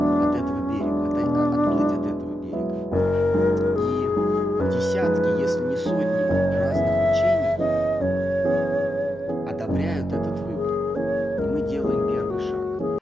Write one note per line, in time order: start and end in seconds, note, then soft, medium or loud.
0.00 2.96 E1 medium
0.00 2.96 E2 medium
0.00 0.77 F#3 medium
0.00 0.77 G#3 medium
0.00 0.77 B3 medium
0.00 0.40 D4 loud
0.00 0.77 E4 medium
0.38 0.84 C#4 medium
0.79 1.20 F#3 soft
0.79 1.20 G#3 medium
0.79 1.20 B3 soft
0.79 2.53 D4 medium
0.79 1.20 E4 medium
1.23 1.65 B2 medium
1.66 2.48 F#3 medium
1.66 2.48 G#3 medium
1.66 2.48 B3 medium
1.66 2.48 E4 medium
2.52 2.90 F#3 medium
2.52 2.90 G#3 soft
2.52 2.91 B3 medium
2.52 2.90 E4 medium
2.92 3.33 F#1 medium
2.92 3.33 F#2 medium
2.92 3.77 A#4 loud
3.33 4.13 F#3 medium
3.33 4.14 G#3 medium
3.33 4.14 D#4 medium
3.33 4.14 G#4 medium
3.76 4.62 G#4 loud
4.16 4.55 F#3 soft
4.16 4.55 G#3 medium
4.16 4.55 D#4 medium
4.16 4.56 G#4 medium
4.59 5.00 F#2 medium
4.59 5.88 B4 loud
5.02 5.82 F3 medium
5.02 5.82 G#3 medium
5.02 5.83 D#4 medium
5.02 5.83 G#4 medium
5.85 6.25 F3 medium
5.85 6.25 G#3 medium
5.85 6.25 D#4 medium
5.85 6.25 G#4 medium
5.85 6.73 C#5 loud
6.29 6.70 F#1 medium
6.29 6.71 F#2 medium
6.72 7.54 E3 medium
6.72 7.54 B3 medium
6.72 7.55 C#4 medium
6.72 7.55 G#4 medium
6.72 7.57 E5 loud
7.58 7.96 E3 medium
7.58 7.96 B3 soft
7.58 7.97 C#4 medium
7.58 7.97 G#4 soft
7.58 8.03 D#5 loud
8.00 8.40 F#2 medium
8.00 9.71 C#5 loud
8.44 9.25 E3 medium
8.44 9.25 B3 medium
8.44 9.25 C#4 medium
8.44 9.26 G#4 medium
9.28 9.66 E3 soft
9.28 9.67 B3 medium
9.28 9.67 C#4 soft
9.28 9.67 G#4 medium
9.68 10.09 F#1 medium
9.68 10.10 F#2 medium
10.11 10.91 E3 medium
10.11 10.91 A#3 soft
10.11 10.92 C#4 medium
10.11 10.92 G#4 medium
10.54 10.97 G#4 medium
10.95 11.35 E3 soft
10.95 11.35 A#3 soft
10.95 11.35 C#4 soft
10.95 11.35 G#4 medium
10.95 11.40 C#5 medium
11.38 11.82 C#2 medium
11.38 11.85 A#4 medium
11.83 12.74 E3 soft
11.83 12.75 A#3 medium
11.83 12.75 C#4 soft
11.83 12.32 G#4 medium
11.83 12.75 G#4 medium
12.30 12.79 F#4 medium
12.79 12.98 E3 soft
12.79 12.98 A#3 soft
12.79 12.98 C#4 soft
12.79 12.98 G#4 soft
12.79 12.98 G#4 medium